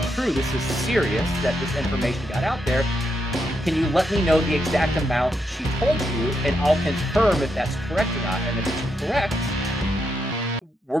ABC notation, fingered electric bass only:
X:1
M:4/4
L:1/16
Q:1/4=90
K:Cm
V:1 name="Fingered electric bass" clef=bass
z2 C,,,4- C,,, F,,,3 C,,, G,,, C,,,2 C,,,2 | B,,,4 C,,, C,,,2 C,,,2 F,,,4 E,,, C,,,2 | z2 C,,,4- C,,, F,,,3 C,,, G,,, C,,,2 C,,,2 | B,,,4 C,,, C,,,2 C,,, B,,, C,,,2 G,,, z4 |]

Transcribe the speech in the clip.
true, this is serious that this information got out there. Can you let me know the exact amount she told you, and I'll confirm if that's correct or not. And if it's correct, we're